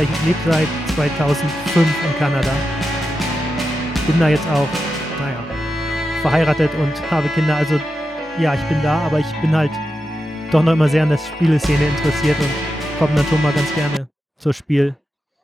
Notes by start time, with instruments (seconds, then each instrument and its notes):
Already playing: upright bass A1, clean electric guitar A2 E3 G#3, felt piano A4, ambient pad C#5 G#5 A5
0.12 clean electric guitar E3, cello A3, felt piano C#5, snare
0.51 clean electric guitar G#3, cello B3, snare
0.89 cello C#4, kick, snare
1.27 clean electric guitar E3, cello C#4, snare
1.47 snare
1.66 clean electric guitar G#3, cello E4, snare
1.85 snare
2.04 cello D4, felt piano C#5
2.42 upright bass A1, clean electric guitar A2, ambient pad D3 G#4 E5, cello C#4, kick, snare
2.81 clean electric guitar G#3, snare
3.01 snare
3.18 clean electric guitar D3, cello B3, snare
3.57 clean electric guitar G#3, felt piano D5, snare
3.96 cello G#3, clean electric guitar B3, kick, snare
4.34 clean electric guitar D3, felt piano C#5, snare
4.54 snare
4.72 clean electric guitar G#3, felt piano B4, snare
4.92 snare
5.11 clean electric guitar B3, felt piano C#5
5.49 upright bass A1, clean electric guitar A2, cello E4, ambient pad C#5 G#5 A5, felt piano C#5
5.88 clean electric guitar G#3
6.26 clean electric guitar E4, felt piano A4
6.65 cello D4
7.03 clean electric guitar G#3, cello E4, felt piano C#5
7.79 cello D4, clean electric guitar E4
8.18 clean electric guitar C#4, cello C#4, felt piano B4
8.56 upright bass A1, clean electric guitar A2, ambient pad F#5
8.94 felt piano A5
9.34 cello G#3, clean electric guitar E4
9.71 clean electric guitar C#4, felt piano A5
10.12 cello A3
10.49 clean electric guitar C#4
10.86 clean electric guitar E4, felt piano B4
11.25 clean electric guitar C#4
11.62 upright bass A1, clean electric guitar A2, cello E4, ambient pad E4, felt piano C#5, kick, snare
12.02 clean electric guitar A3, snare
12.22 snare
12.39 clean electric guitar E4, felt piano A4, snare
12.78 cello D4, snare
13.16 clean electric guitar A3, cello E4, felt piano C#5, kick, snare
13.56 snare
13.76 snare
13.92 cello D4, clean electric guitar E4